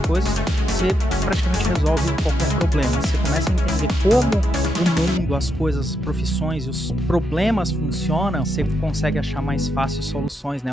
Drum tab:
HH |xxoxxxoxxxoxxxox|xxoxxxoxxxoxxxox|xxoxxxoxxxoxxxox|----------------|
SD |----o-------o---|----o-------o---|----o------ooooo|----------------|
BD |o---o---o---o---|o---o---o---o---|o---o---o-------|----------------|

HH |----------------|----------------|
SD |----------------|----------------|
BD |----------------|----------------|